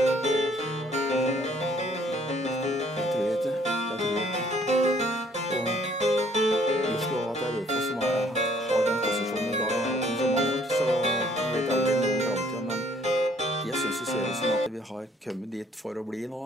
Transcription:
Already playing: C3
0.06 A#4
0.23 C#3 A4
0.59 D#3
0.92 C#3 A#4
1.10 C3
1.26 C#3
1.44 D#3
1.60 F3
1.78 F#3
1.95 F3
2.12 D#3
2.28 C#3
2.45 C3
2.63 C#3
2.80 D#3
2.97 F3
3.65 A#3 F4
3.99 G#3
4.16 F#3
4.33 F3 F#4
4.51 G#4
4.67 C4 F#4
4.83 G#4
5.00 A#3 A#4
5.34 F3 C5
5.51 C#5
5.66 F#3 D#5
5.84 C#5
6.00 G#3 C5
6.17 A#4
6.34 A3 A4
6.51 F3
6.67 C#3
6.84 D#3
7.01 F3
7.35 D#3
7.69 C#3 F5
8.01 C3 D#5
8.35 A#2 C#5
8.69 C5
8.86 A#4
9.03 G#2 F5
9.36 D#5
9.53 C#5
9.69 A#2 C5
9.84 C3
10.02 A#2 G5
10.19 C3
10.37 C#3 F5
10.70 D#3 C5
10.88 F3
11.03 G3 C#5
11.20 F3
11.36 D#3 D#5
11.53 C#3
11.70 C3 E5
11.86 C5
12.02 G#4
12.20 A#4
12.36 C5
12.70 A#4
13.04 F3 G#4
13.39 D#3 G4
13.73 C#3 F4
14.07 C3
14.24 A#2
14.42 F3 D4

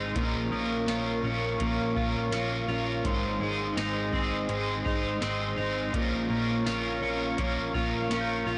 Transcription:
Already playing: G#1 G#2 G#3 C4 D#4 G#4 C5 D#5 C6
0.15 A#1 A#2 F3 A#3 C#4 F4 A#4 C#5 F5 C#6, kick, closed hi-hat
0.51 A#1 C#4 F4 A#4 D#6
0.55 A#3
0.87 A#1 A#3 C#4 F4, snare, closed hi-hat, tambourine
0.91 A#4
1.22 A#1 C#4 F4 A#4
1.27 A#3
1.59 A#1 A#2 F3 A#3 C#4 F4 A#4, kick, closed hi-hat
1.95 A#1 C#4 F4 A#4, kick
1.99 A#3
2.31 A#1 A#3 C#4 F4, snare, closed hi-hat, tambourine
2.36 A#4
2.67 A#1 C#4 F4 A#4
2.71 A#3
3.04 G#1 G#2 D#3 G#3 C4 D#4 G#4 C5 D#5 C6, kick, closed hi-hat
3.40 G#1 C4 D#4 C5
3.44 G#3
3.76 G#1 G#3 C4 D#4, snare, closed hi-hat, tambourine
3.80 C5
4.12 G#1 C4 D#4 C5, kick
4.16 G#3
4.49 G#1 G#2 D#3 G#3 C4 D#4 C5, closed hi-hat
4.85 G#1 C4 D#4 C5, kick
4.89 G#3
5.20 G#1 G#3 C4 D#4, snare, closed hi-hat, tambourine
5.25 C5
5.56 G#1 C4 D#4 C5
5.61 G#3
5.93 A#1 A#2 F3 A#3 C#4 F4 A#4 C#5 F5 C#6, kick, closed hi-hat
6.28 A#1 C#4 F4 A#4
6.33 A#3
6.65 A#1 A#3 C#4 F4, snare, closed hi-hat, tambourine
6.69 A#4
7.01 A#1 C#4 F4 A#4
7.05 A#3
7.37 A#1 A#2 F3 A#3 C#4 F4 A#4, kick, closed hi-hat
7.74 A#1 C#4 F4 A#4 C#6, kick
7.78 A#3
7.97 F6
8.09 A#1 A#3 C#4 F4, snare, closed hi-hat, tambourine
8.14 A#4
8.21 G6
8.46 A#1 C#4 F4 A#4
8.50 A#3

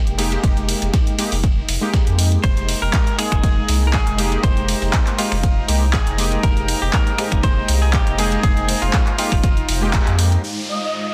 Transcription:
Already playing: G#3 A#3 D#4 G4 A#4 G5
0.07 F1, closed hi-hat
0.18 G#3 A#3 D#4 G4, open hi-hat, ride
0.32 closed hi-hat, ride
0.44 F1, kick, closed hi-hat, ride
0.57 closed hi-hat
0.69 open hi-hat, ride
0.82 F1, closed hi-hat, ride
0.94 kick, snare, closed hi-hat, ride
1.07 closed hi-hat
1.18 G#3 A#3 D#4 G4, open hi-hat, ride
1.32 F1, open hi-hat
1.44 kick, closed hi-hat, ride
1.69 F1, open hi-hat, ride
1.81 G#3 A#3 D#4 G4
1.94 kick, snare, closed hi-hat, ride
2.07 F2, closed hi-hat
2.19 open hi-hat
2.32 closed hi-hat
2.44 F1 C5 D#5 G5 A#5, kick, closed hi-hat, ride
2.57 closed hi-hat
2.69 open hi-hat, ride
2.82 F1 A#4
2.93 kick, snare, clap, closed hi-hat, ride
3.07 closed hi-hat
3.18 G#3 A#3 D#4 G#4 C5 F5, finger snap, open hi-hat, ride
3.32 F1, finger snap, kick, closed hi-hat
3.44 kick, closed hi-hat, ride
3.69 C2, snare, open hi-hat, ride
3.87 A#4
3.93 G#4, kick, snare, clap, closed hi-hat, ride
4.07 F1, closed hi-hat
4.18 G#3 A#3 D#4 G4, open hi-hat, ride
4.32 closed hi-hat, ride
4.43 F1 C5, kick, closed hi-hat, ride
4.57 closed hi-hat
4.68 open hi-hat, ride
4.82 F1, ride
4.93 kick, snare, clap, closed hi-hat, ride
5.07 clap, closed hi-hat
5.18 G#3 A#3 D#4 F4 G4, open hi-hat, ride
5.32 F1, finger snap, open hi-hat
5.43 kick, closed hi-hat, ride
5.68 C2 G#3 A#3 D#4 G4, open hi-hat, ride
5.93 G#4, kick, snare, clap, closed hi-hat, ride
6.07 F1, closed hi-hat
6.18 G#3 A#3 D#4 G4, open hi-hat
6.32 closed hi-hat
6.43 F1 A#4, kick, closed hi-hat, ride
6.57 closed hi-hat
6.68 open hi-hat, ride
6.82 F1 G4
6.93 A#4, kick, snare, clap, closed hi-hat, ride
7.07 closed hi-hat
7.18 G#3 A#3 D#4 G4, finger snap, open hi-hat, ride
7.32 F1, finger snap, kick, closed hi-hat
7.43 C5, kick, closed hi-hat, ride
7.68 C2, snare, open hi-hat, ride
7.82 G#4
7.93 G4, kick, snare, clap, closed hi-hat, ride
8.07 F1, closed hi-hat
8.18 G#3 A#3 D#4 G#4, open hi-hat, ride
8.32 closed hi-hat, ride
8.43 F1 G#4, kick, closed hi-hat, ride
8.57 closed hi-hat
8.69 open hi-hat, ride
8.82 F1 F4, ride
8.93 kick, snare, clap, closed hi-hat, ride
9.07 clap, closed hi-hat
9.18 G#3 A#3 D#4 F4 G4, open hi-hat, ride
9.32 F1, finger snap, kick, open hi-hat
9.43 kick, closed hi-hat, ride
9.57 closed hi-hat
9.69 F1, open hi-hat, ride
9.81 G#3 A#3 D#4 G4
9.93 kick, snare, clap, closed hi-hat, ride
10.07 F2, closed hi-hat
10.19 open hi-hat
10.32 closed hi-hat
10.44 F4 C5 D#5 G5 A#5, downlifter
10.69 D#5

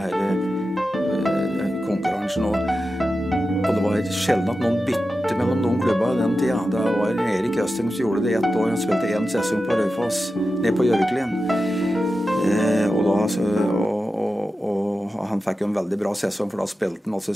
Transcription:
Already playing: F#3 B3 D4 E4 A4 F#5
0.12 A4
0.29 F#3 B3 D4 E4 A4
0.77 C5
0.93 G3 B3 C4 E4 A4 D5
1.08 G3 B3 C4 E4 A4
1.25 G3 C4 E4 B4 C5 E5
2.05 F#5
2.22 D5
2.35 D2 F#3 B3 C4 E4 A4
2.54 E5
2.68 F#5
2.99 D2 F#3 B3 C4 E4 A4 E5
3.31 G2 F#3 B3 C#4 D4 A4 F#5
3.48 G2 F#3 B3 C#4 D4 A#4
3.56 B4
3.64 E5
4.28 F#5
4.61 D5
4.88 D5
4.92 C#5
5.10 D5
5.24 A4
5.40 G2 F#3 B3 C#4 D4 A4
5.48 B4
5.81 C5
5.89 C#5
6.05 F#3 B3 C#4 D4 A4
6.19 F#3 B3 C#4 D4 A4
6.37 F#3 B3 C#4 D4 A4
6.77 C#5
6.86 B4
7.18 A4
7.47 G3 B3 C#4 E4 A4
8.11 G3 B3 C#4 E4 F#4
8.43 F#3 C#4 D4 E4 A4 F#5
8.91 E5
9.38 B4
9.70 C#5
10.02 D5
10.35 F#3 C#4 D4 E4 F#4
10.68 F#3 C#4 D4 E4 A4
10.93 G5
11.02 F#5
11.32 F#3 A#3 D4 E4 A4
11.49 F#3 A#3 D4 E4 A4 E5
11.81 F#3 A#3 D4 E4 A4
11.95 A#4
12.27 C5
12.44 F#3 A#3 D4 E4 C5
12.59 D5
12.92 F#3 A#3 D4 E4 B4
12.99 C5
13.56 F#3 B3 C#4 D4 A4

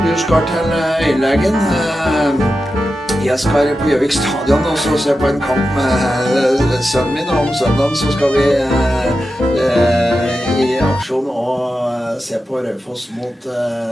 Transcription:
Already playing: D3 A3 D4 F#4 A4
0.22 G4
0.29 A1 E3 G3 C#4 E4 A4
0.58 F#4
0.63 E1 E3 G3 C#4 E4
0.68 E4
0.84 E4
0.99 A1 E3 G3 C#4 D4 E4
1.18 C#4
1.34 D2 D3 A3 D4 G4
1.53 G3 A3 D#4
1.68 A1 D3 A3 D4 G4
1.90 D4
2.04 D2 D3 F#3 A3 D4 F#4
2.32 F#4
2.38 G1 D3 G3 A#3 D4 G4 A4
2.67 G4
2.72 D2 D3 G3 A#3 D4 G4 A4
3.08 G1 D3 G3 A#3 D4 F#4 G4 A4
3.27 G4
3.43 A1 E3 G3 A3 C#4 E4 G4 A4
3.60 F#4
3.79 E1 E3 G3 A3 C#4 E4 G4
3.99 E4
4.13 A1 E3 G3 A3 C#4 E4 F#4 G4
4.17 C#4
4.41 E4
4.48 D2 D3 A3 D4 F#4
4.77 F#3 A3 D#4
4.84 A1 D3 A3 D4 F#4
5.05 D4
5.18 D2 D3 A3 D4 F#4
5.23 D4
5.38 F1 A#3 D4 G4
5.54 G1 D3 G3 A#3 D4 G4
5.89 D2 D3 G3 A#3 D4 G4
6.07 D5
6.24 D3 G3 A#3 D4 G4 F#5
6.44 G5
6.59 A#1 D3 A#3 D4 F4 A5
6.95 F1 D3 A#3 D4 F4
7.29 A#1 D3 A#3 D4 F4 G5
7.47 F5
7.65 A#1 D3 G3 A#3 D4 G4 D5
8.00 A#1 D3 G3 A#3 D4 G4
8.18 D#5
8.35 A#1 D3 G3 A#3 D4 G4 D5
8.50 A#1 C5
8.69 C2 C3 E3 A#3 C4 E4 A#4
9.03 G1 C3 E3 A#3 C4 E4 C5
9.12 A#4
9.22 A4
9.30 A#4
9.38 C2 C3 E3 A#3 C4 E4 C5
9.57 D#2 D5
9.74 F2 F3 A#3 D4 F4 F5
10.09 F2 F3 A#3 D4 F4
10.23 D#5 F5
10.44 F2 C3 F3 A3 C4 F4 G5
10.62 A5
10.79 G1 D3 G3 A#3 D4 G4 A#5

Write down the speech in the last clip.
Du skal til øyelegen. jeg skal på Gjøvik stadion og så se på en kamp med sønnen min. Og om søndagen så skal vi i aksjon og se på Raufoss mot